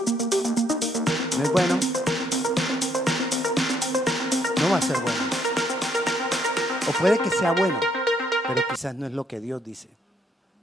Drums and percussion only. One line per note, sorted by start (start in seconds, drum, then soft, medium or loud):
0.07 shaker soft
0.20 shaker soft
0.32 open hi-hat loud
0.32 shaker medium
0.45 shaker soft
0.57 shaker soft
0.70 shaker soft
0.82 open hi-hat loud
0.82 shaker medium
0.95 shaker soft
1.07 snare medium
1.07 shaker soft
1.32 open hi-hat loud
1.32 shaker medium
1.45 shaker soft
1.57 snare soft
1.57 shaker soft
1.70 shaker soft
1.82 open hi-hat loud
1.82 shaker medium
1.95 shaker soft
2.07 snare medium
2.07 shaker soft
2.32 open hi-hat loud
2.32 shaker medium
2.45 shaker soft
2.57 snare medium
2.57 shaker soft
2.82 open hi-hat loud
2.82 shaker medium
2.95 shaker soft
3.07 snare medium
3.07 shaker soft
3.32 open hi-hat loud
3.32 shaker medium
3.45 shaker soft
3.57 snare medium
3.57 shaker soft
3.70 shaker soft
3.82 open hi-hat loud
3.82 shaker medium
3.95 shaker soft
4.07 snare medium
4.07 shaker soft
4.32 open hi-hat loud
4.32 shaker medium
4.45 shaker soft
4.57 snare medium
4.57 shaker soft
4.82 open hi-hat loud
4.82 shaker medium
4.95 shaker soft
5.07 snare medium
5.07 shaker soft
5.32 snare medium
5.32 open hi-hat loud
5.32 shaker medium
5.45 shaker soft
5.57 snare medium
5.57 shaker soft
5.70 shaker soft
5.82 snare medium
5.82 open hi-hat loud
5.82 shaker medium
5.95 shaker soft
6.07 snare medium
6.07 shaker soft
6.32 snare medium
6.32 open hi-hat loud
6.32 shaker medium
6.45 shaker soft
6.57 snare medium
6.57 shaker soft
6.82 snare medium
6.82 open hi-hat loud
6.82 shaker medium
6.95 shaker soft